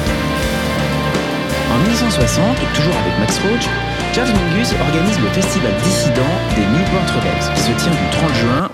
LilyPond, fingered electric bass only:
\new Staff \with { instrumentName = "Fingered electric bass" } { \clef bass \time 6/8 \key d \minor \tempo 4. = 56 d,8 d,8 d,8 d,8 d,8 d,8 | bes,,8 bes,,8 bes,,8 bes,,8 bes,,8 bes,,8 | bes,,8 bes,,8 bes,,8 bes,,8 bes,,8 bes,,8 | d,8 d,8 d,8 d,8 d,8 aes,,8 | }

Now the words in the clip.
En 1960, toujours avec Max Roach, Charles Mingus organise le festival dissident des Newport Rebels, qui se tient du 30 juin